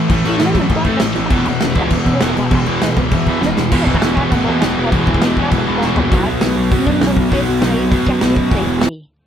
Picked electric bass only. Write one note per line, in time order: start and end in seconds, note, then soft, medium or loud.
0.10 0.21 A1 medium
0.25 0.36 A1 medium
0.40 0.51 A1 loud
0.55 0.66 F#2 medium
0.70 0.93 A2 medium
1.01 1.12 A1 medium
1.17 1.28 A1 medium
1.31 1.42 E1 medium
1.46 1.57 E1 medium
1.62 1.73 E1 medium
1.76 1.87 C#2 medium
1.91 2.13 E2 medium
2.22 2.33 E1 medium
2.37 2.48 E1 medium
2.51 2.62 E1 medium
2.67 2.78 E1 medium
2.82 2.93 E1 loud
2.97 3.08 C#2 medium
3.12 3.34 E2 loud
3.42 3.53 E1 loud
3.57 3.68 E1 loud
3.72 3.97 E1 loud
4.02 4.15 E1 loud
4.17 4.29 E1 medium
4.32 4.45 A1 medium
4.49 4.61 E2 medium
4.63 4.75 E1 medium
4.77 4.90 E1 medium
4.92 5.05 E1 loud
5.07 5.19 E1 loud
5.23 5.47 E1 loud
5.52 5.64 E1 loud
5.69 5.80 E1 loud
5.83 5.95 E1 medium
5.98 6.10 A#1 medium
6.12 6.24 B1 medium
6.27 6.39 B1 medium
6.42 6.54 B1 loud
6.57 6.69 B1 medium
6.72 6.84 B2 loud
6.87 6.99 F#2 medium
7.01 7.14 B1 loud
7.16 7.29 B1 medium
7.32 7.44 B1 medium
7.46 7.59 B1 medium
7.61 7.74 B1 loud
7.77 7.89 B1 medium
7.91 8.04 B2 loud
8.07 8.19 F#2 medium
8.23 8.35 B1 loud
8.37 8.49 F#2 medium
8.51 8.64 E1 loud
8.67 8.79 E1 loud
8.82 8.89 E1 loud